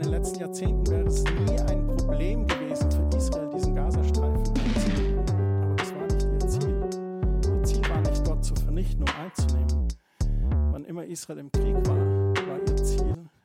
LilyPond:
<<
  \new Staff \with { instrumentName = "Grand piano" } { \time 4/4 \key d \phrygian \tempo 4 = 146 <g g'>8 <fis fis'>4. <g g'>4. <d' d''>8 | <d' d''>8 <c' c''>8 <d' d''>4 <c' c''>8 <d' d''>4 <c' c''>8 | <d' d''>8 <fis fis'>4. <a a'>4. <d' d''>8 | <g g'>8 <fis fis'>8 <g g'>4 <fis fis'>8 <g g'>4 <fis fis'>8 |
<g g'>8 <fis fis'>4. <g g'>4. <d' d''>8 | r1 | r1 | <g g'>8 <fis fis'>8 <g g'>4 <fis fis'>8 <g g'>4 <fis fis'>8 | }
  \new Staff \with { instrumentName = "808-style bass" } { \clef bass \time 4/4 \key d \phrygian d32 g,,16. r4 g,,8 g,16 g,,16 g,,8. g,16 g,,8 | d,,8. d,,4 d,16 r8. d,4 a,,16 | r8. d,,8 d,16 d,4 d,,4 d,,8 | g,,8. g,4~ g,16 r8. g,,4 d16~ |
d32 g,,16. r4 g,,8 g,16 g,,16 g,,8. g,16 g,,8 | d,,8. d,,4 d,16 r8. d,4 a,,16 | r8. d,,8 d,16 d,8 r2 | g,,8. g,4~ g,16 r8. g,,4 d16 | }
  \new DrumStaff \with { instrumentName = "Drums" } \drummode { \time 4/4 hh8. hh16 r4 hh8. hh16 <hc hh>8 hh16 hh16 | hh8. hh16 r4 <hc hh>8. hh16 hh8 hh8 | hh8. hh16 r4 hh8. hh16 <hh sn>16 sn16 <hho sn>16 <hh sn>16 | hh8. hh16 r4 <hc hh>8. hh16 hh8 hh8 |
hh8. hh16 r4 hh8. hh16 <hc hh>8 hh16 hh16 | hh8. hh16 r4 <hc hh>8. hh16 hh8 hh8 | hh8. hh16 r4 r4 r4 | hh8. hh16 r4 <hc hh>8. hh16 hh8 hh8 | }
>>